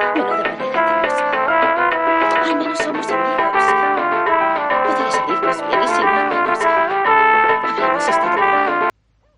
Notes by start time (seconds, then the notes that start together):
Already playing: G#3
0.01 B1 B3 B4 B5, high timbale, short guiro, claves, maracas
0.15 B3, high bongo, high conga, high timbale, long guiro, maracas
0.30 E4 E5 E6, high bongo, high conga, maracas
0.44 D2, high bongo, low bongo, high conga, high timbale, low timbale, short guiro, claves, maracas
0.58 C4 C5 C6, high bongo, high conga, short guiro, maracas
0.73 F3 E4 F4 F5, high bongo, high conga, high timbale, long guiro, maracas
0.89 high conga, maracas
1.03 C4 D4 C5 C6, high bongo, high conga, high timbale, low timbale, short guiro, claves, maracas
1.18 A1, high conga, high timbale, short guiro, maracas
1.32 A3 C4 A4 A5, high bongo, high conga, low conga, high timbale, long guiro, claves, maracas
1.47 E4 F4 F5 F6, high conga, low conga, maracas
1.61 E1, high bongo, low bongo, high conga, high timbale, low timbale, short guiro, maracas
1.76 B3 F4 B4 B5, high conga, short guiro, maracas
1.91 E4, high bongo, high conga, high timbale, long guiro, claves, maracas
2.06 E3 E4 E5, high conga, maracas
2.20 G#3 G#4 G#5, high bongo, high conga, high timbale, low timbale, short guiro, maracas
2.31 high bongo, maracas
2.35 B1 B3 B4 B5, high timbale, short guiro, claves
2.41 high bongo
2.49 low bongo, high conga, high timbale, long guiro, maracas
2.60 low bongo
2.64 E4 E5 E6, high conga, maracas
2.79 A1, low bongo, high conga, high timbale, low timbale, short guiro, claves, maracas
2.90 low bongo
2.94 A3 A4 A5, high conga, short guiro, maracas
2.99 low bongo
3.08 E3 C4 E4 E5, cowbell, high conga, low agogo, long guiro, maracas
3.24 high conga, maracas
3.38 G3 E4 G4 G5, cowbell, high conga, low timbale, low agogo, short guiro, claves, maracas
3.53 D2 A3 G4 A4 A5, high conga, short guiro, maracas
3.68 cowbell, high conga, low conga, low agogo, long guiro, claves, maracas
3.82 D3 D4 D5, high conga, low conga, maracas
3.97 A1 F4, cowbell, high conga, low timbale, low agogo, short guiro, maracas
4.11 A3 A4 A5, cowbell, high conga, short guiro, maracas
4.26 E4, cowbell, high conga, low agogo, long guiro, claves, maracas
4.41 G3 G4 G5, high conga, maracas
4.55 D4, cowbell, high conga, low timbale, low agogo, short guiro, maracas
4.69 D2 D3 C4 D4 D5, cowbell, low agogo, short guiro, claves, maracas
4.84 cowbell, low agogo, long guiro, maracas
4.99 A3 A4 A5, high conga, maracas
5.13 A1, cowbell, high conga, low timbale, low agogo, short guiro, claves, maracas
5.28 E4 E5 E6, high conga, short guiro, maracas
5.43 E3 C4 E4 E5, cowbell, high conga, low agogo, long guiro, maracas
5.55 D4 E4, high conga, maracas
5.72 G3 E4 G4 G5, cowbell, high conga, low timbale, low agogo, short guiro, claves, maracas
5.87 D2 A3 F4 A4 A5, short guiro, maracas
6.02 G4, cowbell, high conga, low conga, low agogo, long guiro, claves, maracas
6.16 D3 D4 D5, high conga, maracas
6.31 A1 F4, cowbell, high conga, low timbale, low agogo, short guiro, maracas
6.45 A3 F4 A4 A5, cowbell, high conga, short guiro, maracas
6.60 E4, cowbell, high conga, low agogo, long guiro, claves, maracas
6.76 G3 G4 G5, maracas
6.90 G4, cowbell, high conga, low timbale, low agogo, short guiro, maracas
7.04 D2 D3 D4 A4 D5, cowbell, low agogo, short guiro, claves, maracas
7.18 cowbell, high conga, low agogo, long guiro, maracas
7.33 A3 A4 A5, high bongo, maracas
7.44 high bongo
7.48 A1, cowbell, high conga, low timbale, low agogo, short guiro, claves, maracas
7.63 E4 E5 E6, low bongo, high conga, short guiro, maracas
7.78 E3 C4 E4 E5, cowbell, low agogo, long guiro, maracas
7.93 D4, high conga, maracas
8.07 G3 E4 G4 G5, cowbell, high conga, low timbale, low agogo, short guiro, claves, maracas
8.22 D2 A3 F4 A4 A5, short guiro, maracas
8.37 G4, cowbell, high conga, low conga, low agogo, long guiro, claves, maracas
8.52 D3 D4 D5, high conga, low conga, maracas
8.66 A1 F4, cowbell, high conga, low timbale, low agogo, short guiro, maracas
8.81 A3 A4 A5, cowbell, high conga, short guiro, maracas